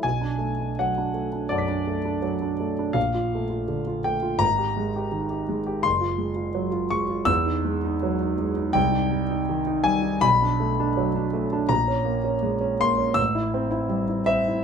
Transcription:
0.03 B1 G#5
0.21 D4
0.39 A3
0.60 D4
0.79 F#3 F#5
0.98 D4
1.14 A3
1.32 D4
1.49 F#2 D5 F#5 A5
1.55 D6 B6
1.68 D4
1.87 A3
2.05 D4
2.22 F#3
2.42 D4
2.60 A3
2.79 D4
2.93 A#1 F5
3.14 F4
3.35 A3
3.50 F4
3.68 D3
3.87 F4
4.04 A3 G5
4.23 F4
4.39 G#1 A#5
4.58 G4
4.77 G#3
4.96 G4
5.12 D#3
5.30 G4
5.49 G#3
5.66 G4
5.83 F#1 C6
6.00 F4
6.18 G#3
6.36 F4
6.55 F#3
6.71 F4
6.90 G#3 C#6
7.09 F4
7.25 E2 E6
7.46 D#4
7.65 G#3
7.84 D#4
8.03 F#3
8.21 D#4
8.38 G#3
8.56 D#4
8.73 C2 G5
8.92 D#4
9.11 G3
9.30 D#4
9.49 D#3
9.67 D#4
9.84 G3 G#5
10.02 D#4
10.21 B1 B5
10.42 D4
10.60 A3
10.80 D4
10.97 F#3
11.16 D4
11.33 A3
11.53 D4
11.69 A#1 A#5
11.88 C#4
12.05 A#3
12.24 C#4
12.43 G#3
12.61 C#4
12.80 A#3 C6
12.98 C#4
13.14 A1 E6
13.35 E4
13.54 C4
13.71 E4
13.89 G3
14.08 E4
14.26 C4 E5
14.48 E4

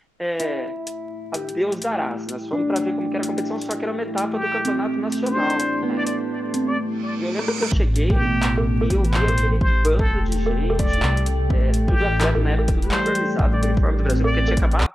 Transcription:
0.16 A3
0.40 E4, closed hi-hat
0.56 E4
0.87 closed hi-hat
0.92 G4
1.34 G4, closed hi-hat
1.48 G5, closed hi-hat
1.72 closed hi-hat
1.82 closed hi-hat
2.29 closed hi-hat
2.53 D4
2.76 closed hi-hat
3.23 closed hi-hat
3.38 closed hi-hat
3.62 closed hi-hat
3.71 closed hi-hat
4.18 closed hi-hat
4.32 G4
4.51 A5
4.65 C4, closed hi-hat
5.12 closed hi-hat
5.26 C5, closed hi-hat
5.36 D4
5.50 closed hi-hat
5.60 closed hi-hat
5.83 B3
5.97 D5
6.06 D5, closed hi-hat
6.54 C4, closed hi-hat
6.67 D5
6.78 reverse cymbal
7.39 cross-stick
7.48 cross-stick
7.62 cross-stick
7.72 A1, kick
7.93 A4, closed hi-hat
8.10 G4, kick
8.19 B2
8.28 G5
8.43 clap, closed hi-hat
8.57 low woodblock
8.81 low woodblock
8.90 A1, kick, closed hi-hat
9.04 C5, closed hi-hat
9.14 clap
9.28 closed hi-hat, low woodblock
9.38 A1, closed hi-hat
9.61 A1 C5, kick
9.85 closed hi-hat
9.99 A4, kick
10.09 E1
10.32 closed hi-hat
10.46 low woodblock
10.70 low woodblock
10.79 A3 D5, kick, closed hi-hat
10.93 closed hi-hat
11.03 C2, clap
11.17 closed hi-hat
11.26 closed hi-hat
11.50 A1 A3, kick
11.74 closed hi-hat
11.88 G4, kick
12.21 E3, clap, closed hi-hat
12.35 A1, low woodblock
12.59 low woodblock
12.68 E1, kick, closed hi-hat
12.82 C5, closed hi-hat
12.91 G3, clap
13.06 closed hi-hat, low woodblock
13.15 closed hi-hat
13.39 A1, kick
13.53 D5
13.62 D5, closed hi-hat
13.77 kick
14.10 C4, closed hi-hat
14.24 D5, low woodblock
14.48 low woodblock
14.57 kick, closed hi-hat
14.71 closed hi-hat
14.80 D2, clap

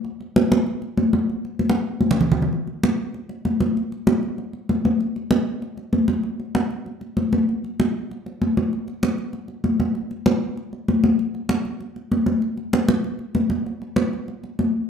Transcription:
0.04 high conga
0.20 high conga
0.36 high conga
0.52 high conga
0.67 high conga
0.82 high conga
0.97 high conga
1.13 high conga
1.30 high conga
1.45 high conga
1.59 high conga
1.70 high conga
2.01 high conga
2.11 low conga
2.21 low conga
2.32 low conga
2.42 low conga
2.53 high conga
2.67 high conga
2.83 high conga
3.14 high conga
3.29 high conga
3.45 high conga
3.60 high conga
3.77 high conga
3.92 high conga
4.07 high conga
4.23 high conga
4.38 high conga
4.53 high conga
4.69 high conga
4.85 high conga
5.01 high conga
5.16 high conga
5.31 high conga
5.62 high conga
5.77 high conga
5.93 high conga
6.08 high conga
6.23 high conga
6.40 high conga
6.55 high conga
6.71 high conga
6.86 high conga
7.01 high conga
7.17 high conga
7.33 high conga
7.49 high conga
7.64 high conga
7.80 high conga
8.11 high conga
8.26 high conga
8.42 high conga
8.57 high conga
8.73 high conga
8.88 high conga
9.03 high conga
9.18 high conga
9.33 high conga
9.48 high conga
9.64 high conga
9.80 high conga
9.95 high conga
10.11 high conga
10.26 high conga
10.57 high conga
10.73 high conga
10.88 high conga
11.04 high conga
11.19 high conga
11.34 high conga
11.49 high conga
11.65 high conga
11.80 high conga
11.96 high conga
12.12 high conga
12.26 high conga
12.42 high conga
12.57 high conga
12.73 high conga
12.88 high conga
13.04 high conga
13.19 high conga
13.35 high conga
13.50 high conga
13.66 high conga
13.82 high conga
13.96 high conga
14.13 high conga
14.28 high conga
14.44 high conga
14.59 high conga

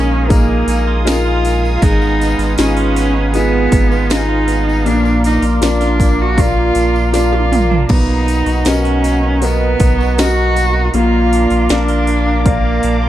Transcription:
Already playing: A#1 A#2 G#3 A#3 C#4 D#4 F4 G#4 A#4 F5 G#5 D#6
0.11 D#4
0.29 A#2 A#3 D#4 G#4 A#4, kick, open hi-hat, tambourine
0.49 G#3
0.67 A#1 D#4, open hi-hat, tambourine
0.87 F4
1.05 D#4 F4 G#4 A#4, snare, open hi-hat, tambourine
1.26 F4
1.45 G#3, open hi-hat, tambourine
1.64 D#4, tambourine
1.75 F4
1.81 G#1 G#3 D#4 B4 F5, kick, open hi-hat, tambourine
2.01 B3, tambourine
2.20 D#4, open hi-hat, tambourine
2.38 G#1 F4, open hi-hat, tambourine
2.58 G#1 C#4 D#4 F4 G#4, snare, open hi-hat, tambourine
2.77 F4, open hi-hat
2.96 B3, open hi-hat, tambourine
3.14 D#4
3.33 G#3 B3 D#4 F4 G#4, open hi-hat, tambourine
3.53 B3
3.72 G#1 D#4, kick, open hi-hat, tambourine
3.91 F4, tambourine
4.09 D#4 F4 G#4, snare, open hi-hat, tambourine
4.29 F4
4.48 B3, open hi-hat, tambourine
4.66 D#4, tambourine
4.85 A#1 A#2 A#3 D4 D5 A#5 D6, open hi-hat, tambourine
5.05 A#3, tambourine
5.24 D#4, open hi-hat, tambourine
5.42 A#1 F4, open hi-hat, tambourine
5.61 A#1 D4 F4 A#4 D5, snare, open hi-hat, tambourine
5.80 F4, snare, open hi-hat
5.99 A#3, kick, open hi-hat, tambourine
6.19 D4 F#4
6.38 A#2 F4 A#4 D5, kick, open hi-hat, tambourine
6.56 A#3
6.75 A#1 D4, open hi-hat, tambourine
6.94 F4, tambourine
7.12 D4 F4 A#4 D5, snare, open hi-hat, tambourine
7.32 F4, high tom
7.51 A#3, mid tom, open hi-hat, tambourine
7.70 D4, floor tom
7.89 B1 B2 B3 D#4 D#5 F#5, kick, crash, tambourine
8.08 A#3
8.27 D#4, open hi-hat, tambourine
8.46 B1 F#4, open hi-hat, tambourine
8.65 B1 C#4 D#4 F#4 A#4 D#5, snare, open hi-hat, tambourine
8.84 F#4, open hi-hat
9.03 A#3, open hi-hat, tambourine
9.23 D#4
9.41 B2 B3 A#4 B4 D#5, open hi-hat, tambourine
9.79 B1 D#4, kick, open hi-hat, tambourine
9.98 F#4, tambourine
10.18 D#4 F#4 A#4 D#5, snare, open hi-hat, tambourine
10.37 F#4
10.56 A#3, open hi-hat, tambourine
10.75 D#4
10.94 A#1 A#2 A#3 F4 D5 F5 D6, open hi-hat
11.13 A#3
11.32 D4, open hi-hat
11.50 A#1 F4, open hi-hat
11.69 A#1 D4 A#4 D5 F5, snare, open hi-hat
11.88 F4, open hi-hat
12.07 A#3, open hi-hat
12.28 D4
12.45 A#2 A#3 A#4 D5 F5, kick, open hi-hat
12.65 A#3
12.83 A#1 D4, open hi-hat
13.03 F4

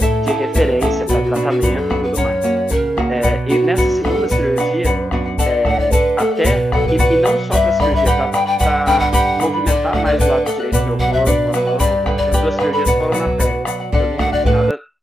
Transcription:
0.00 A2 E4 A4 C#5 E5 A5, bombo low
0.26 A3 C#4 E4 A4 E5 A5, bombo rim, shaker
0.42 E4 A4 A5
0.54 E2 E4 A4 B4 C#5 E5 A5, bombo low, shaker
0.81 A3 C#4 E4 A4 E5 A5, bombo rim, bombo low, shaker
0.95 E4 A4 A5
1.08 B2 F#4 B4 D5 F#5, bombo low, shaker
1.24 F#4
1.35 B3 D4 F#4 B4 D5 F#5, shaker
1.50 F#4 D5 F#5
1.62 F#2 B4 D5 F#5, bombo low, shaker
1.77 A4
1.90 B3 D4 F#4 B4 D5 F#5, bombo rim, bombo low
2.03 B4 D5 F#5
2.15 F#2 A#4 C#5 F#5, bombo low, shaker
2.42 A#3 C#4 F#4 A#4 C#5 F#5, shaker
2.57 C#5 F#5
2.69 C#3 A#4 C#5 F#5, bombo low, shaker
2.97 A#3 C#4 F#4 A#4 C#5 F#5, bombo rim, bombo low
3.10 C#5 F#5
3.22 B2 B4 D5 F#5, bombo low, shaker
3.49 B3 D4 F#4 B4 D5 F#5, shaker
3.64 D5 F#5
3.76 F#2 F#4 B4 D5 F#5, bombo low, shaker
4.03 B3 D4 F#4 A4 B4 D5 F#5, bombo rim, bombo low
4.17 D5 F#5
4.29 B2 B4 D5 F#5, bombo low, shaker
4.57 B3 D4 F#4 B4 D5 F#5, bombo rim, shaker
4.71 D5 F#5
4.84 F#2 B4 D5 F#5, bombo low, shaker
5.11 B3 D4 F#4 B4 D5 F#5, bombo rim, bombo low
5.26 D5 F#5
5.38 D3 A4 D5 F#5, bombo low, shaker
5.65 A3 A4 D5 F#5, bombo rim, bombo low
5.78 D5 F#5, bombo low
5.92 D3 A4 B4 D5 F#5, bombo low, shaker
6.18 A3 A4 D5 F#5, bombo rim, shaker
6.31 A4 D5 F#5
6.45 B2 B4 D5 F#5, bombo low, shaker
6.72 F#3 A4 B4 D5 F#5, bombo rim, bombo low
6.85 B4 D5 F#5, bombo low
6.99 F#4 B4 D5 F#5, bombo low, shaker
7.25 F#3 B4 D5 F#5, bombo rim, shaker
7.38 D5 F#5
7.51 G2 G4 B4 D5 E5 G5 B5, bombo low, shaker
7.79 D3 B4 D5 G5 B5, bombo rim, bombo low
7.92 B4 D5 E5 B5, bombo low
8.06 G4 B4 D5 F#5 G5 B5, bombo low, shaker
8.33 D3 B4 D5 G5 B5, bombo rim, shaker
8.46 B4 D5 G5 B5
8.59 G2 G4 B4 D5 F#5 G5 B5, bombo low, shaker
8.86 D3 B4 D5 G5 B5, bombo low, shaker
9.00 B4 D5 F#5 B5, bombo low
9.12 G4 B4 D5 F#5 G5 B5, bombo low, shaker
9.40 D3 B4 D5 G5 B5, bombo rim, shaker
9.53 B4 D5 B5
9.67 D3 A4 D5 F#5, bombo low, shaker
9.93 A3 A4 D5 F#5, bombo rim, bombo low
10.05 D5 F#5, bombo low
10.19 D3 A4 B4 D5 F#5, bombo low, shaker
10.46 A3 A4 D5 F#5, bombo rim, shaker
10.60 D5 F#5
10.72 B2 B4 D5 F#5, bombo low, shaker
10.99 F#3 B4 D5 F#5, bombo low
11.13 D5 E5 F#5, bombo low
11.26 D4 B4 D5 F#5, bombo low, shaker
11.53 F#3 B4 D5 F#5, bombo rim, shaker
11.67 D5 F#5
11.79 G2 G4 B4 D5 G5 B5, bombo low, shaker
12.06 D3 B4 D5 G5 B5, bombo rim, bombo low
12.18 B4 D5 B5, bombo low
12.32 G4 B4 D5 G5 B5, bombo low, shaker
12.59 D3 B4 D5 G5 B5, bombo rim
12.73 A4 B4 D5 B5
12.85 B2 B4 D5 F#5, bombo low, shaker
13.12 F#3 B4 D5 F#5, bombo rim, shaker
13.26 D5 F#5, bombo low
13.39 F#4 B4 D5 F#5, bombo low, shaker
13.65 F#3 B4 D5 F#5, bombo rim, shaker
13.80 D5 F#5
13.92 D3 A4 D5 F#5, bombo low
14.18 A3 D4 F#4 A4 D5 F#5, bombo rim, bombo low
14.32 D5 F#5, bombo low
14.45 A2 A4 B4 D5 F#5, bombo low

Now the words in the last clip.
de referência para tratamento e tudo mais. É, e nessa segunda cirurgia, é, até e, e, não só para cirurgia, para movimentar mais o lado direito do meu corpo, a mão, tudo, porque as duas cirurgias foram na perna. Eu nunca fiz nada